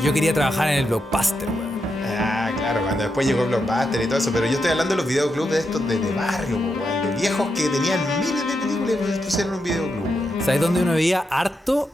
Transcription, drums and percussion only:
0, 0, Header, 1, 2, 480
1, 0, Start_track
1, 0, Tempo, 357122
1, 1024, Time_signature, 3, 2, 24, 8
1, 14761, End_track
2, 0, Start_track
2, 0, Title_t, "Frame drum"
2, 75, Note_on_c, 9, 64, 72
2, 209, Note_off_c, 9, 64, 0
2, 323, Note_on_c, 9, 64, 26
2, 457, Note_off_c, 9, 64, 0
2, 552, Note_on_c, 9, 64, 69
2, 686, Note_off_c, 9, 64, 0
2, 799, Note_on_c, 9, 64, 22
2, 933, Note_off_c, 9, 64, 0
2, 1035, Note_on_c, 9, 64, 65
2, 1169, Note_off_c, 9, 64, 0
2, 1506, Note_on_c, 9, 64, 79
2, 1640, Note_off_c, 9, 64, 0
2, 1979, Note_on_c, 9, 64, 74
2, 2113, Note_off_c, 9, 64, 0
2, 2464, Note_on_c, 9, 64, 71
2, 2598, Note_off_c, 9, 64, 0
2, 2952, Note_on_c, 9, 64, 74
2, 3086, Note_off_c, 9, 64, 0
2, 3442, Note_on_c, 9, 64, 65
2, 3577, Note_off_c, 9, 64, 0
2, 3910, Note_on_c, 9, 64, 70
2, 4044, Note_off_c, 9, 64, 0
2, 4384, Note_on_c, 9, 64, 67
2, 4518, Note_off_c, 9, 64, 0
2, 4858, Note_on_c, 9, 64, 53
2, 4993, Note_off_c, 9, 64, 0
2, 5334, Note_on_c, 9, 64, 63
2, 5468, Note_off_c, 9, 64, 0
2, 5824, Note_on_c, 9, 64, 64
2, 5958, Note_off_c, 9, 64, 0
2, 6303, Note_on_c, 9, 64, 58
2, 6438, Note_off_c, 9, 64, 0
2, 12545, Note_on_c, 9, 64, 79
2, 12680, Note_off_c, 9, 64, 0
2, 13029, Note_on_c, 9, 64, 81
2, 13163, Note_off_c, 9, 64, 0
2, 13509, Note_on_c, 9, 64, 72
2, 13643, Note_off_c, 9, 64, 0
2, 13982, Note_on_c, 9, 64, 73
2, 14116, Note_off_c, 9, 64, 0
2, 14459, Note_on_c, 9, 64, 77
2, 14594, Note_off_c, 9, 64, 0
2, 14761, End_track
0, 0, End_of_file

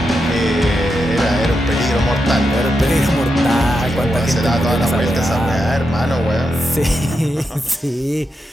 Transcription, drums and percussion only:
0, 0, Header, 1, 2, 480
1, 0, Start_track
1, 0, Key_signature, 4, "major"
1, 0, Tempo, 539568
1, 1525, Time_signature, 4, 2, 24, 8
1, 7543, End_track
2, 0, Start_track
2, 0, Title_t, "Drums"
2, 75, Note_on_c, 9, 46, 71
2, 84, Note_on_c, 9, 38, 102
2, 164, Note_off_c, 9, 46, 0
2, 173, Note_off_c, 9, 38, 0
2, 320, Note_on_c, 9, 46, 48
2, 409, Note_off_c, 9, 46, 0
2, 548, Note_on_c, 9, 46, 85
2, 562, Note_on_c, 9, 36, 106
2, 637, Note_off_c, 9, 46, 0
2, 651, Note_off_c, 9, 36, 0
2, 799, Note_on_c, 9, 46, 55
2, 888, Note_off_c, 9, 46, 0
2, 1043, Note_on_c, 9, 46, 73
2, 1052, Note_on_c, 9, 38, 107
2, 1132, Note_off_c, 9, 46, 0
2, 1141, Note_off_c, 9, 38, 0
2, 1283, Note_on_c, 9, 46, 57
2, 1287, Note_on_c, 9, 36, 113
2, 1372, Note_off_c, 9, 46, 0
2, 1376, Note_off_c, 9, 36, 0
2, 1524, Note_on_c, 9, 46, 72
2, 1613, Note_off_c, 9, 46, 0
2, 1768, Note_on_c, 9, 46, 51
2, 1771, Note_on_c, 9, 36, 71
2, 1857, Note_off_c, 9, 46, 0
2, 1860, Note_off_c, 9, 36, 0
2, 2008, Note_on_c, 9, 46, 62
2, 2017, Note_on_c, 9, 38, 87
2, 2097, Note_off_c, 9, 46, 0
2, 2106, Note_off_c, 9, 38, 0
2, 2250, Note_on_c, 9, 46, 50
2, 2339, Note_off_c, 9, 46, 0
2, 2491, Note_on_c, 9, 36, 116
2, 2495, Note_on_c, 9, 38, 65
2, 2579, Note_off_c, 9, 36, 0
2, 2584, Note_off_c, 9, 38, 0
2, 2739, Note_on_c, 9, 38, 68
2, 2828, Note_off_c, 9, 38, 0
2, 2983, Note_on_c, 9, 38, 82
2, 3072, Note_off_c, 9, 38, 0
2, 3100, Note_on_c, 9, 38, 67
2, 3189, Note_off_c, 9, 38, 0
2, 3209, Note_on_c, 9, 49, 82
2, 3211, Note_on_c, 9, 36, 103
2, 3298, Note_off_c, 9, 49, 0
2, 3300, Note_off_c, 9, 36, 0
2, 7543, End_track
0, 0, End_of_file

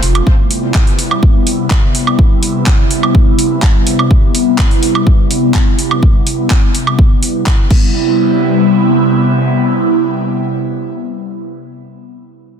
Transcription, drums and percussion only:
0, 0, Header, 1, 2, 480
1, 0, Start_track
1, 0, Key_signature, 0, "major"
1, 0, Tempo, 480000
1, 266, Time_signature, 4, 2, 24, 8
1, 12595, End_track
2, 0, Start_track
2, 0, Title_t, "Drums"
2, 26, Note_on_c, 9, 46, 110
2, 126, Note_off_c, 9, 46, 0
2, 151, Note_on_c, 9, 42, 53
2, 151, Note_on_c, 9, 76, 79
2, 251, Note_off_c, 9, 42, 0
2, 251, Note_off_c, 9, 76, 0
2, 267, Note_on_c, 9, 36, 112
2, 367, Note_off_c, 9, 36, 0
2, 505, Note_on_c, 9, 46, 105
2, 605, Note_off_c, 9, 46, 0
2, 743, Note_on_c, 9, 39, 112
2, 747, Note_on_c, 9, 36, 118
2, 843, Note_off_c, 9, 39, 0
2, 847, Note_off_c, 9, 36, 0
2, 872, Note_on_c, 9, 46, 59
2, 972, Note_off_c, 9, 46, 0
2, 986, Note_on_c, 9, 46, 100
2, 1086, Note_off_c, 9, 46, 0
2, 1112, Note_on_c, 9, 76, 78
2, 1212, Note_off_c, 9, 76, 0
2, 1227, Note_on_c, 9, 36, 119
2, 1327, Note_off_c, 9, 36, 0
2, 1467, Note_on_c, 9, 46, 102
2, 1567, Note_off_c, 9, 46, 0
2, 1704, Note_on_c, 9, 39, 108
2, 1707, Note_on_c, 9, 36, 117
2, 1804, Note_off_c, 9, 39, 0
2, 1807, Note_off_c, 9, 36, 0
2, 1947, Note_on_c, 9, 46, 108
2, 2047, Note_off_c, 9, 46, 0
2, 2072, Note_on_c, 9, 76, 85
2, 2172, Note_off_c, 9, 76, 0
2, 2187, Note_on_c, 9, 36, 108
2, 2287, Note_off_c, 9, 36, 0
2, 2426, Note_on_c, 9, 46, 103
2, 2526, Note_off_c, 9, 46, 0
2, 2664, Note_on_c, 9, 39, 111
2, 2667, Note_on_c, 9, 36, 114
2, 2764, Note_off_c, 9, 39, 0
2, 2767, Note_off_c, 9, 36, 0
2, 2906, Note_on_c, 9, 46, 96
2, 3006, Note_off_c, 9, 46, 0
2, 3032, Note_on_c, 9, 76, 82
2, 3132, Note_off_c, 9, 76, 0
2, 3147, Note_on_c, 9, 36, 107
2, 3247, Note_off_c, 9, 36, 0
2, 3386, Note_on_c, 9, 46, 97
2, 3486, Note_off_c, 9, 46, 0
2, 3624, Note_on_c, 9, 39, 103
2, 3627, Note_on_c, 9, 36, 118
2, 3627, Note_on_c, 9, 46, 55
2, 3724, Note_off_c, 9, 39, 0
2, 3727, Note_off_c, 9, 36, 0
2, 3727, Note_off_c, 9, 46, 0
2, 3866, Note_on_c, 9, 46, 106
2, 3966, Note_off_c, 9, 46, 0
2, 3992, Note_on_c, 9, 76, 80
2, 4092, Note_off_c, 9, 76, 0
2, 4107, Note_on_c, 9, 36, 105
2, 4207, Note_off_c, 9, 36, 0
2, 4346, Note_on_c, 9, 46, 99
2, 4446, Note_off_c, 9, 46, 0
2, 4583, Note_on_c, 9, 39, 117
2, 4587, Note_on_c, 9, 36, 113
2, 4683, Note_off_c, 9, 39, 0
2, 4687, Note_off_c, 9, 36, 0
2, 4711, Note_on_c, 9, 46, 57
2, 4811, Note_off_c, 9, 46, 0
2, 4826, Note_on_c, 9, 46, 93
2, 4926, Note_off_c, 9, 46, 0
2, 4951, Note_on_c, 9, 76, 84
2, 5051, Note_off_c, 9, 76, 0
2, 5067, Note_on_c, 9, 36, 109
2, 5167, Note_off_c, 9, 36, 0
2, 5306, Note_on_c, 9, 46, 94
2, 5406, Note_off_c, 9, 46, 0
2, 5543, Note_on_c, 9, 39, 108
2, 5547, Note_on_c, 9, 36, 109
2, 5643, Note_off_c, 9, 39, 0
2, 5647, Note_off_c, 9, 36, 0
2, 5786, Note_on_c, 9, 46, 101
2, 5886, Note_off_c, 9, 46, 0
2, 5911, Note_on_c, 9, 76, 84
2, 6011, Note_off_c, 9, 76, 0
2, 6027, Note_on_c, 9, 36, 104
2, 6127, Note_off_c, 9, 36, 0
2, 6266, Note_on_c, 9, 46, 99
2, 6366, Note_off_c, 9, 46, 0
2, 6503, Note_on_c, 9, 39, 119
2, 6506, Note_on_c, 9, 36, 113
2, 6603, Note_off_c, 9, 39, 0
2, 6606, Note_off_c, 9, 36, 0
2, 6746, Note_on_c, 9, 46, 90
2, 6846, Note_off_c, 9, 46, 0
2, 6871, Note_on_c, 9, 76, 84
2, 6971, Note_off_c, 9, 76, 0
2, 6986, Note_on_c, 9, 36, 109
2, 7086, Note_off_c, 9, 36, 0
2, 7225, Note_on_c, 9, 46, 98
2, 7325, Note_off_c, 9, 46, 0
2, 7463, Note_on_c, 9, 39, 115
2, 7466, Note_on_c, 9, 36, 110
2, 7466, Note_on_c, 9, 46, 54
2, 7563, Note_off_c, 9, 39, 0
2, 7566, Note_off_c, 9, 36, 0
2, 7566, Note_off_c, 9, 46, 0
2, 7705, Note_on_c, 9, 49, 83
2, 7706, Note_on_c, 9, 36, 106
2, 7805, Note_off_c, 9, 49, 0
2, 7806, Note_off_c, 9, 36, 0
2, 12595, End_track
0, 0, End_of_file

